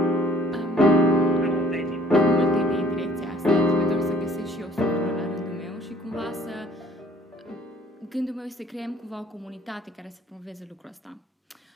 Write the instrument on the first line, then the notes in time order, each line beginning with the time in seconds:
grand piano
Already playing: F3 G#3 C4 D#4 G4
0.77 F3 G#3 C4 D#4 G4
2.10 F3 G#3 C4 D#4
2.14 G4
3.45 F3 G#3 C4 D#4 G4
4.78 G2 F3 A#3 D4 D#4 G4
6.11 G2 F3 A#3 D4 D#4
6.16 F4
6.22 G4
6.80 F5
6.99 G4 D#5
7.32 F4 D5
7.45 G#3 A#3 C4 D#4 G4
8.78 G#3 A#3 C4 D#4
8.82 F#4
8.89 G4
9.45 F3 A#3 D4 D#4 G4